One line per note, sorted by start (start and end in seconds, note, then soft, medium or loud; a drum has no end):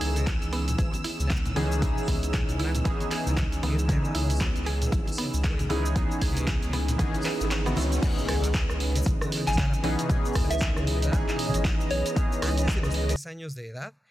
0.00 0.38 C#2 loud
0.00 1.53 E3 medium
0.00 1.53 B3 medium
0.00 1.53 C#4 medium
0.00 1.54 D#4 medium
0.00 1.54 G#4 medium
0.00 0.11 G#4 medium
0.00 8.04 E6 medium
0.00 open hi-hat loud
0.16 closed hi-hat medium
0.16 shaker medium
0.27 0.41 E4 medium
0.27 kick loud
0.27 clap loud
0.27 closed hi-hat medium
0.27 high conga medium
0.27 shaker medium
0.42 0.76 C#2 medium
0.42 closed hi-hat soft
0.42 shaker soft
0.53 0.62 B3 medium
0.53 open hi-hat medium
0.68 closed hi-hat soft
0.68 low conga medium
0.68 shaker medium
0.78 0.91 G#1 loud
0.78 0.88 G#4 medium
0.78 kick loud
0.78 closed hi-hat medium
0.78 shaker medium
0.93 closed hi-hat soft
0.93 high conga medium
0.93 shaker soft
1.04 1.19 E4 medium
1.04 open hi-hat loud
1.19 1.53 C#2 medium
1.19 shaker medium
1.30 1.40 B3 medium
1.30 kick loud
1.30 clap loud
1.30 closed hi-hat medium
1.30 shaker medium
1.45 closed hi-hat soft
1.45 low conga medium
1.45 shaker soft
1.56 1.93 C#2 loud
1.56 1.79 E3 loud
1.56 1.79 B3 medium
1.56 1.79 C#4 medium
1.56 1.79 D#4 medium
1.56 1.66 G#4 medium
1.56 1.80 G#4 loud
1.56 open hi-hat medium
1.56 high conga loud
1.72 shaker medium
1.81 2.82 E3 loud
1.81 2.82 B3 medium
1.81 2.83 C#4 medium
1.81 2.83 D#4 medium
1.81 1.96 E4 medium
1.81 2.83 G#4 loud
1.81 kick loud
1.81 closed hi-hat medium
1.81 shaker medium
1.98 shaker soft
2.08 2.45 C#2 loud
2.08 2.18 B3 medium
2.08 kick medium
2.08 open hi-hat loud
2.23 closed hi-hat medium
2.23 shaker medium
2.33 2.43 G#4 medium
2.33 kick loud
2.33 clap loud
2.33 closed hi-hat medium
2.33 high conga medium
2.33 shaker medium
2.49 2.82 C#2 medium
2.49 closed hi-hat soft
2.49 shaker soft
2.59 2.74 E4 medium
2.59 open hi-hat medium
2.75 closed hi-hat soft
2.75 low conga medium
2.75 shaker medium
2.84 2.98 G#1 loud
2.84 3.86 E3 loud
2.84 3.86 B3 medium
2.84 2.95 B3 medium
2.84 3.86 C#4 medium
2.84 3.87 D#4 medium
2.84 3.87 G#4 loud
2.84 kick loud
2.84 closed hi-hat medium
2.84 shaker medium
3.00 closed hi-hat soft
3.00 high conga medium
3.00 shaker soft
3.11 3.21 G#4 medium
3.11 clap medium
3.11 open hi-hat loud
3.26 3.60 C#2 loud
3.26 shaker medium
3.37 3.52 E4 medium
3.37 kick loud
3.37 clap loud
3.37 closed hi-hat medium
3.37 shaker medium
3.52 closed hi-hat soft
3.52 shaker soft
3.63 4.00 C#2 loud
3.63 3.73 B3 medium
3.63 open hi-hat medium
3.63 high conga medium
3.79 shaker medium
3.88 5.67 E3 medium
3.88 5.67 B3 medium
3.88 5.67 C#4 medium
3.88 5.68 D#4 medium
3.88 3.99 G#4 medium
3.88 5.68 G#4 medium
3.88 kick loud
3.88 closed hi-hat medium
3.88 riser medium
3.88 shaker medium
4.05 shaker soft
4.15 4.52 C#2 loud
4.15 4.29 E4 medium
4.15 open hi-hat loud
4.30 closed hi-hat medium
4.30 shaker medium
4.40 4.50 B3 medium
4.40 kick loud
4.40 clap loud
4.40 closed hi-hat medium
4.40 high conga medium
4.40 shaker medium
4.56 4.89 C#2 medium
4.56 closed hi-hat soft
4.56 shaker soft
4.66 4.76 G#4 medium
4.66 open hi-hat medium
4.82 closed hi-hat medium
4.82 low conga medium
4.82 shaker medium
4.92 5.05 G#1 loud
4.92 5.07 E4 medium
4.92 kick loud
4.92 closed hi-hat medium
4.92 shaker medium
5.07 closed hi-hat soft
5.07 high conga medium
5.07 shaker soft
5.18 5.28 B3 medium
5.18 open hi-hat loud
5.33 5.67 C#2 loud
5.33 shaker medium
5.44 5.54 G#4 medium
5.44 kick loud
5.44 clap loud
5.44 closed hi-hat medium
5.44 shaker medium
5.59 closed hi-hat soft
5.59 low conga medium
5.59 shaker soft
5.69 6.07 C#2 loud
5.69 5.93 E3 loud
5.69 5.93 B3 medium
5.69 5.93 C#4 medium
5.69 5.93 D#4 medium
5.69 5.84 E4 medium
5.69 5.93 G#4 loud
5.69 open hi-hat medium
5.69 high conga medium
5.86 shaker medium
5.95 6.96 E3 loud
5.95 6.96 B3 medium
5.95 6.05 B3 medium
5.95 6.97 C#4 medium
5.95 6.97 D#4 medium
5.95 6.97 G#4 loud
5.95 kick loud
5.95 closed hi-hat medium
5.95 shaker medium
6.11 shaker soft
6.22 6.59 C#2 loud
6.22 6.31 G#4 medium
6.22 kick medium
6.22 open hi-hat loud
6.37 closed hi-hat medium
6.37 shaker medium
6.47 6.62 E4 medium
6.47 kick loud
6.47 clap loud
6.47 closed hi-hat medium
6.47 high conga medium
6.47 shaker medium
6.62 6.96 C#2 medium
6.62 closed hi-hat soft
6.62 shaker soft
6.73 6.83 B3 medium
6.73 open hi-hat medium
6.88 closed hi-hat medium
6.88 low conga medium
6.88 shaker medium
6.98 7.12 G#1 loud
6.98 7.62 E3 loud
6.98 7.63 B3 medium
6.98 7.63 C#4 medium
6.98 7.63 D#4 medium
6.98 7.09 G#4 medium
6.98 7.64 G#4 loud
6.98 kick loud
6.98 closed hi-hat medium
6.98 shaker medium
7.14 closed hi-hat soft
7.14 high conga medium
7.14 shaker soft
7.25 7.35 B4 medium
7.25 clap medium
7.25 open hi-hat loud
7.40 7.74 G#1 medium
7.40 shaker medium
7.51 7.57 C#4 medium
7.51 clap loud
7.51 closed hi-hat medium
7.51 shaker medium
7.65 8.00 E3 medium
7.65 8.00 B3 medium
7.65 7.70 B3 loud
7.65 8.00 C#4 medium
7.65 8.00 D#4 medium
7.65 8.00 F#4 medium
7.65 closed hi-hat soft
7.65 shaker soft
7.76 7.99 C#2 medium
7.76 7.91 E4 medium
7.76 open hi-hat medium
7.76 high conga medium
7.92 closed hi-hat soft
7.92 shaker medium
8.02 9.81 E3 medium
8.02 13.16 E3 medium
8.02 9.81 B3 medium
8.02 9.81 C#4 medium
8.02 13.16 C#4 medium
8.02 9.81 D#4 medium
8.02 9.82 G#4 medium
8.02 13.16 B4 medium
8.02 13.16 D#5 medium
8.02 kick loud
8.02 closed hi-hat medium
8.02 crash loud
8.02 impact medium
8.02 shaker medium
8.18 shaker soft
8.28 8.65 C#2 loud
8.28 cross-stick medium
8.28 open hi-hat loud
8.44 closed hi-hat medium
8.44 shaker medium
8.54 kick loud
8.54 clap loud
8.54 closed hi-hat medium
8.54 shaker medium
8.69 9.03 C#2 medium
8.69 cross-stick medium
8.69 shaker soft
8.80 open hi-hat medium
8.95 closed hi-hat medium
8.95 shaker medium
9.06 9.19 G#1 loud
9.06 kick loud
9.06 closed hi-hat medium
9.06 shaker medium
9.21 cross-stick medium
9.21 shaker soft
9.32 open hi-hat loud
9.47 9.81 G#1 medium
9.47 9.64 G#5 medium
9.47 clap soft
9.47 closed hi-hat medium
9.47 shaker medium
9.58 kick loud
9.58 clap loud
9.58 closed hi-hat medium
9.58 shaker medium
9.74 shaker soft
9.83 9.96 B1 loud
9.83 10.07 E3 loud
9.83 10.07 B3 medium
9.83 10.07 C#4 medium
9.83 10.07 D#4 medium
9.83 10.07 G#4 loud
9.83 open hi-hat medium
9.99 closed hi-hat medium
9.99 shaker medium
10.08 11.10 E3 loud
10.08 11.10 B3 medium
10.08 11.10 C#4 medium
10.08 11.11 D#4 loud
10.08 11.11 G#4 loud
10.08 kick loud
10.08 closed hi-hat medium
10.08 shaker medium
10.25 shaker soft
10.35 10.72 C#2 loud
10.35 kick medium
10.35 cross-stick medium
10.35 open hi-hat loud
10.51 10.68 E5 loud
10.51 closed hi-hat medium
10.51 shaker medium
10.61 kick loud
10.61 clap loud
10.61 closed hi-hat medium
10.61 shaker medium
10.76 11.10 C#2 medium
10.76 cross-stick medium
10.76 shaker soft
10.87 open hi-hat loud
11.02 closed hi-hat medium
11.02 shaker medium
11.12 11.26 G#1 loud
11.12 12.13 E3 loud
11.12 12.14 B3 medium
11.12 12.14 C#4 medium
11.12 12.14 D#4 medium
11.12 12.14 G#4 loud
11.12 kick loud
11.12 closed hi-hat medium
11.12 shaker medium
11.29 clap soft
11.29 shaker soft
11.39 open hi-hat loud
11.54 11.88 G#1 loud
11.54 closed hi-hat medium
11.54 shaker medium
11.65 kick loud
11.65 clap loud
11.65 closed hi-hat soft
11.65 shaker medium
11.80 shaker soft
11.91 12.03 B1 loud
11.91 12.42 C#5 medium
11.91 open hi-hat loud
12.06 closed hi-hat medium
12.06 shaker medium
12.15 13.16 E3 medium
12.15 13.16 B3 medium
12.15 13.16 C#4 medium
12.15 13.16 D#4 medium
12.15 13.16 G#4 loud
12.15 kick loud
12.15 closed hi-hat medium
12.15 shaker medium
12.32 shaker soft
12.42 12.79 C#2 loud
12.42 cross-stick medium
12.42 open hi-hat loud
12.57 closed hi-hat medium
12.57 shaker medium
12.68 kick loud
12.68 clap loud
12.68 closed hi-hat medium
12.68 shaker medium
12.83 13.16 C#2 medium
12.83 cross-stick medium
12.83 shaker soft
12.94 open hi-hat loud
13.09 closed hi-hat medium
13.09 shaker medium